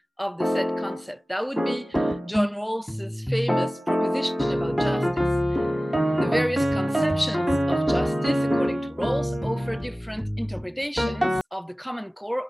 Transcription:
0.40 0.90 F3 medium
0.40 0.90 A3 medium
0.40 0.91 C4 medium
0.40 0.91 D#4 medium
0.40 0.91 A4 medium
1.56 1.69 F3 medium
1.56 1.69 G#3 medium
1.56 1.69 A#3 medium
1.56 1.70 C#4 medium
1.56 1.70 G#4 medium
1.94 2.09 D#3 loud
1.94 2.07 F3 medium
1.94 2.07 G#3 medium
1.94 2.07 A#3 medium
1.94 2.08 C#4 medium
1.94 2.08 D#4 medium
2.11 2.34 F3 medium
2.34 2.43 G#3 loud
2.88 3.23 A2 medium
3.26 3.61 C3 medium
3.48 3.61 F3 medium
3.48 3.61 A3 medium
3.48 3.62 C4 medium
3.48 3.61 D#4 medium
3.48 3.62 A4 medium
3.87 4.37 F3 medium
3.87 4.37 A3 medium
3.87 4.37 C4 medium
3.87 4.37 D#4 medium
3.87 4.38 A4 medium
4.39 4.77 A#1 medium
4.39 4.77 C#3 medium
4.39 4.77 G#3 medium
4.39 4.77 A#3 medium
4.39 4.78 F4 medium
4.78 5.16 C2 medium
4.78 5.00 C#3 medium
4.78 5.00 G#3 medium
4.78 5.01 A#3 medium
4.78 5.01 D#4 medium
4.78 5.01 G#4 medium
5.03 5.10 F3 medium
5.03 5.08 F4 medium
5.17 5.54 C#2 medium
5.17 5.92 F3 medium
5.17 5.55 F4 medium
5.55 5.93 D#2 medium
5.55 6.14 C#3 medium
5.55 6.14 G#3 medium
5.55 6.14 A#3 soft
5.55 6.14 F4 medium
5.93 6.31 F2 medium
5.93 6.18 D#3 medium
5.93 6.19 D#4 medium
6.18 6.31 C#3 medium
6.18 6.26 F3 medium
6.18 6.32 G#3 medium
6.18 6.32 A#3 medium
6.18 6.23 F4 medium
6.32 6.70 F#2 medium
6.32 6.38 D#4 medium
6.36 6.41 D#3 medium
6.56 6.86 C#3 medium
6.56 6.84 C#4 medium
6.71 7.09 G#2 medium
6.88 6.96 C#4 medium
6.95 7.35 D#4 loud
6.99 7.33 D#3 medium
7.10 7.47 F#2 medium
7.34 7.49 F3 medium
7.34 7.48 F4 medium
7.47 7.86 F2 medium
7.47 7.71 C#4 medium
7.51 7.73 C#3 medium
7.72 8.23 D#3 medium
7.72 8.27 D#4 medium
7.87 8.10 C#2 medium
7.87 8.26 C#3 medium
7.87 8.46 G#3 medium
7.87 8.46 A#3 medium
7.87 8.46 F4 medium
8.12 muted upright bass stroke soft
8.24 8.63 F2 medium
8.24 8.49 C#3 medium
8.24 8.84 C#4 medium
8.50 8.63 C#3 medium
8.50 8.63 G#3 medium
8.50 8.63 A#3 medium
8.50 8.64 F4 medium
8.64 9.02 D#2 medium
8.98 9.03 G#3 medium
8.98 9.75 A#3 medium
9.03 9.40 C#2 medium
9.03 9.77 A#2 medium
9.42 9.79 C2 medium
9.80 10.18 A#1 medium
10.19 10.56 G#1 medium
10.57 10.80 D#2 medium
10.81 muted upright bass stroke soft
10.96 11.33 D2 medium
10.96 11.05 A#3 medium
10.96 11.03 A#4 loud
11.21 11.41 F#3 medium
11.21 11.41 F#4 loud
11.35 11.41 C#2 medium

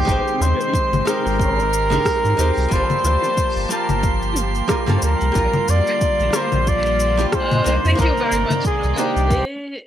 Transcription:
0.00 2.67 D#3 medium
0.00 2.68 G#3 medium
0.00 2.68 C4 medium
0.00 0.44 G4 loud
0.00 2.69 G4 medium
0.00 9.45 C6 medium
0.05 0.21 G#1 loud
0.05 1.02 G#3 medium
0.05 1.03 D#4 medium
0.05 kick loud
0.05 shaker soft
0.09 1.04 G4 medium
0.09 1.05 C5 loud
0.28 shaker soft
0.41 0.54 D#2 loud
0.41 1.07 C5 loud
0.41 shaker medium
0.61 shaker soft
0.74 kick loud
0.74 shaker soft
0.93 1.02 G#1 loud
0.93 low conga medium
0.93 shaker soft
1.05 1.68 G#3 medium
1.05 1.69 D#4 medium
1.05 1.69 G4 medium
1.05 2.74 A#4 loud
1.05 1.70 C5 medium
1.05 cross-stick medium
1.05 shaker medium
1.26 1.99 G#1 medium
1.26 shaker soft
1.39 kick loud
1.39 shaker soft
1.59 shaker soft
1.73 shaker medium
1.90 2.34 G#3 medium
1.90 2.35 D#4 medium
1.90 2.35 G4 medium
1.90 2.36 A#4 medium
1.90 low conga medium
1.90 shaker soft
2.05 kick loud
2.05 cross-stick medium
2.05 shaker soft
2.25 2.34 G#2 medium
2.25 shaker soft
2.37 2.51 D#2 medium
2.37 2.67 G#3 medium
2.37 2.68 D#4 medium
2.37 2.68 G4 medium
2.37 2.69 C5 medium
2.37 shaker medium
2.57 2.67 C2 loud
2.57 shaker soft
2.69 2.84 G1 loud
2.69 5.32 F3 medium
2.69 3.65 G3 medium
2.69 5.32 A#3 medium
2.69 3.67 A#3 medium
2.69 5.32 G4 medium
2.69 5.32 A5 medium
2.69 kick loud
2.69 shaker soft
2.73 3.68 F4 medium
2.73 3.69 A4 loud
2.73 3.71 C5 loud
2.90 low conga medium
2.90 shaker soft
3.04 3.17 D2 loud
3.04 shaker medium
3.24 shaker soft
3.37 kick loud
3.37 shaker soft
3.56 3.66 G1 loud
3.56 shaker soft
3.69 4.32 G3 medium
3.69 4.33 A#3 medium
3.69 4.33 F4 medium
3.69 4.33 A#4 loud
3.69 4.34 A5 medium
3.69 shaker medium
3.89 4.62 G1 medium
3.89 low conga medium
3.89 shaker soft
4.03 kick loud
4.03 shaker soft
4.22 shaker soft
4.36 shaker medium
4.55 shaker soft
4.68 4.83 G3 medium
4.68 4.83 A#3 medium
4.68 4.84 F4 medium
4.68 4.84 A#4 loud
4.68 kick loud
4.68 cross-stick medium
4.68 shaker soft
4.86 4.98 G2 medium
4.86 5.31 G3 medium
4.86 5.31 A#3 medium
4.86 5.32 F4 medium
4.86 5.32 A4 loud
4.86 low conga medium
4.86 shaker soft
4.98 5.05 C5 medium
5.02 5.15 D2 medium
5.02 5.71 A#4 loud
5.02 shaker medium
5.21 5.31 C2 medium
5.21 shaker soft
5.32 5.48 A#1 loud
5.32 7.63 D3 medium
5.32 6.29 G3 medium
5.32 7.63 G3 medium
5.32 9.45 A#3 medium
5.32 6.30 D4 medium
5.32 7.64 F4 medium
5.32 kick loud
5.32 shaker soft
5.36 6.31 F4 medium
5.36 6.32 A#4 loud
5.53 low conga medium
5.53 shaker soft
5.68 5.81 F2 loud
5.68 6.37 D5 loud
5.68 shaker medium
5.87 shaker soft
6.01 kick loud
6.01 shaker soft
6.20 6.30 A#1 loud
6.20 shaker soft
6.32 6.96 G3 medium
6.32 6.96 D4 medium
6.32 6.97 F4 medium
6.32 6.97 A#4 medium
6.32 6.70 C5 loud
6.32 cross-stick medium
6.32 shaker medium
6.52 7.26 A#1 medium
6.52 low conga medium
6.52 shaker soft
6.67 7.28 D5 loud
6.67 kick loud
6.67 shaker soft
6.86 shaker soft
7.00 shaker medium
7.17 7.62 G3 medium
7.17 7.62 D4 medium
7.17 7.63 F4 medium
7.17 7.63 G4 medium
7.17 shaker soft
7.28 7.36 D5 medium
7.32 8.00 C5 loud
7.32 kick loud
7.32 cross-stick medium
7.32 shaker soft
7.51 7.61 A#2 medium
7.51 low conga medium
7.51 shaker soft
7.64 7.79 C2 medium
7.64 9.45 C3 medium
7.64 9.45 D#3 medium
7.64 7.94 A#3 medium
7.64 7.95 D4 medium
7.64 7.96 D#4 medium
7.64 7.96 C5 medium
7.64 9.45 D5 medium
7.64 shaker medium
7.85 7.95 F2 medium
7.85 shaker soft
7.95 8.12 C2 loud
7.95 8.93 A#3 medium
7.95 8.94 D4 medium
7.95 kick loud
7.95 shaker soft
8.00 8.95 D#4 medium
8.00 8.62 A#4 loud
8.00 8.96 C5 loud
8.17 shaker soft
8.32 8.45 G1 loud
8.32 shaker medium
8.50 low conga medium
8.50 shaker soft
8.64 9.00 G#4 loud
8.64 kick loud
8.64 shaker soft
8.83 8.93 C2 loud
8.83 shaker soft
8.96 9.45 A#3 medium
8.96 9.45 D4 medium
8.96 9.45 D#4 medium
8.96 9.45 G4 loud
8.96 9.45 C5 loud
8.96 shaker medium
9.16 9.45 C2 medium
9.16 shaker soft
9.30 kick loud
9.30 shaker soft

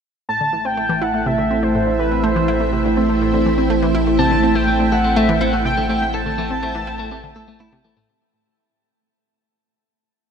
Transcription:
0.29 8.07 A1 medium
0.29 0.40 A2 medium
0.29 8.09 A3 medium
0.29 8.10 E5 medium
0.29 0.67 A5 loud
0.41 0.49 D3 medium
0.53 0.58 E3 medium
0.65 0.77 C4 medium
0.65 1.03 G5 loud
0.75 0.86 A3 medium
0.75 8.09 E4 medium
0.89 1.01 E3 loud
1.02 1.10 E4 medium
1.02 1.28 F#5 medium
1.14 1.22 A3 medium
1.26 1.34 C3 medium
1.26 1.64 E5 loud
1.38 1.43 D3 medium
1.46 8.09 C5 medium
1.46 8.09 G5 medium
1.51 1.62 C4 medium
1.63 1.71 A3 medium
1.63 1.99 C5 medium
1.75 1.86 A2 medium
1.87 1.95 D3 medium
1.99 2.04 E3 medium
1.99 2.22 B4 medium
2.12 2.23 C4 medium
2.24 2.32 A3 loud
2.24 2.69 C5 medium
2.36 2.47 E3 loud
2.48 2.56 E4 loud
2.60 2.69 A3 medium
2.73 2.81 C3 medium
2.85 2.90 D3 medium
2.97 3.08 C4 medium
3.09 3.17 A3 medium
3.21 3.33 A2 medium
3.34 3.42 D3 medium
3.46 3.51 E3 medium
3.58 3.69 C4 medium
3.70 3.78 A3 loud
3.82 3.94 E3 medium
3.95 4.03 E4 loud
4.07 4.15 A3 medium
4.19 4.27 C3 medium
4.19 4.30 C4 medium
4.19 4.57 A5 loud
4.31 4.37 A2 medium
4.31 4.36 D3 medium
4.43 4.55 C4 medium
4.55 4.64 A3 medium
4.55 4.66 A3 medium
4.55 4.94 G5 loud
4.68 4.79 A2 medium
4.68 4.78 A3 medium
4.80 4.88 D3 medium
4.92 4.97 E3 medium
4.92 4.98 A4 medium
4.92 5.18 F#5 medium
5.04 5.15 A3 medium
5.04 5.16 C4 medium
5.16 5.28 A3 loud
5.16 5.25 A3 loud
5.16 5.42 E5 medium
5.29 5.40 E3 loud
5.41 5.52 C4 medium
5.41 5.49 E4 loud
5.41 5.65 F#5 medium
5.53 5.59 A2 medium
5.53 5.61 A3 medium
5.65 5.74 C3 medium
5.65 5.88 G5 loud
5.77 5.82 D3 medium
5.77 5.88 A3 medium
5.89 6.00 A3 medium
5.89 6.01 C4 medium
5.89 6.16 G5 loud
6.02 6.10 A3 medium
6.14 6.25 A2 medium
6.14 6.20 A4 medium
6.14 7.60 A5 loud
6.26 6.34 D3 medium
6.26 6.37 A3 medium
6.38 6.43 E3 medium
6.38 6.50 A3 loud
6.51 6.62 C4 medium
6.63 6.71 A3 loud
6.63 6.74 C4 medium
6.75 6.81 A2 medium
6.75 6.87 E3 loud
6.87 6.95 E4 loud
6.99 7.10 A3 medium
6.99 7.08 A3 medium
7.11 7.20 C3 medium
7.11 7.22 A3 medium
7.24 7.29 D3 medium
7.36 7.41 A3 medium
7.36 7.47 A4 medium
7.48 7.59 A3 medium
7.48 7.56 A3 medium
7.60 7.72 A3 loud
7.60 7.72 E4 medium
7.72 7.81 C3 loud
7.84 7.90 E3 medium
7.84 7.95 A3 medium
7.97 8.08 A2 medium
7.97 8.08 A3 medium

